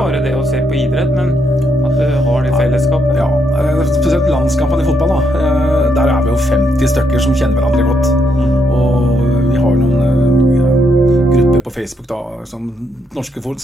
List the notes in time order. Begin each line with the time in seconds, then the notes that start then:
Already playing: C2 C3 C4 D#4 G4 D5 D#5
7.37 F4
7.73 C4
7.91 C5
10.10 G5
10.99 F5